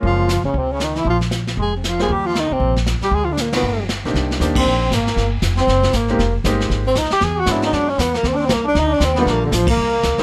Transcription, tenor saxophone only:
X:1
M:4/4
L:1/8
Q:"Swing" 1/4=234
K:Eb
V:1 name="Tenor saxophone"
F3 _D C D E _F | F z3 A C F A | G F E C2 z2 G | (3A F D B, _C3 z2 |
[K:Cm] z3 C3 B,2- | B, z2 C3 ^A,2- | ^A, z4 C E G | ^G ^F =E _E D ^C =B, _B, |
(3C D C B, D E D C =B, | B, D, F, B,4- B, |]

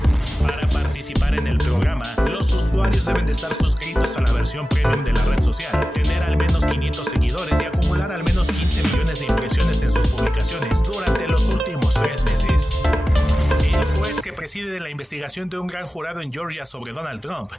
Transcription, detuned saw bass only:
X:1
M:4/4
L:1/16
Q:"Swing 16ths" 1/4=135
K:Am
V:1 name="Detuned saw bass" clef=bass
D,, z2 D,, z2 D,, z3 D,,, D,,4 G,, | A,,, z2 A,,, z2 A,,, z A,,,6 z2 | A,,, z2 A,,, z2 A,,, z4 A,, z E,,,3 | D,, z2 D,, z2 D,, z D,,6 z2 |
D,, z2 D,, z2 D,, z3 D,,, D,,4 G,, | A,,, z2 A,,, z2 A,,, z A,,,6 z2 | A,,, z2 A,,, z2 A,,, z4 A,, z E,,,3 | D,, z2 D,, z2 D,, z D,,6 z2 |]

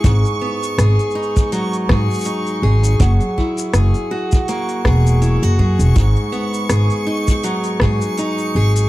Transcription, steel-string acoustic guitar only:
X:1
M:4/4
L:1/16
Q:"Swing 16ths" 1/4=81
K:G#m
V:1 name="Steel-string acoustic guitar"
G,,2 B,2 G2 D2 F,2 G2 D2 G2 | F,2 E2 G2 F2 A,2 G2 E F G2 | G,,2 B,2 G2 D2 F,2 G2 D2 G2 |]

